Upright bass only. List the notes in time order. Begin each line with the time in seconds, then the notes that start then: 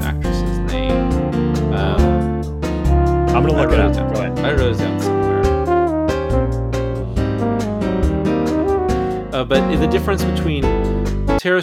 Already playing: D2
0.24 G1
1.11 D2
1.98 D2
2.85 C#2
3.71 C2
4.57 G2
5.43 D#2
6.30 A#1
7.16 G#1
8.03 D#2
8.89 G#1
9.75 D#2
10.62 G1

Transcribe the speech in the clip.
actress's name. Um, oh no i'm gonna look it up it down. go ahead I wrote it down somewhere. Um, uh, but the difference between Tara